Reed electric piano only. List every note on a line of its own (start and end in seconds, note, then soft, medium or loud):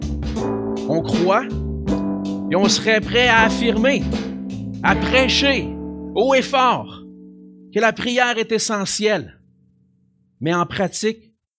0.00 0.33 A3 medium
0.00 0.34 D4 medium
0.00 0.35 E4 medium
0.00 0.36 F#4 medium
0.00 0.40 B4 medium
0.36 1.84 A3 medium
0.36 0.46 B3 soft
0.36 1.85 F#4 medium
0.36 1.86 G4 medium
0.41 1.88 C#4 medium
0.41 1.86 B4 medium
1.86 3.34 G3 medium
1.86 3.35 B3 medium
1.86 3.35 D4 medium
1.91 3.36 E4 medium
1.91 3.37 B4 medium
3.37 4.84 G3 medium
3.37 4.85 B3 medium
3.37 4.86 C4 medium
3.42 4.87 E4 medium
3.42 4.87 B4 medium
4.84 9.22 F#3 medium
4.84 9.24 B3 medium
4.89 9.27 D4 medium
4.89 9.30 E4 medium
4.95 9.33 A4 medium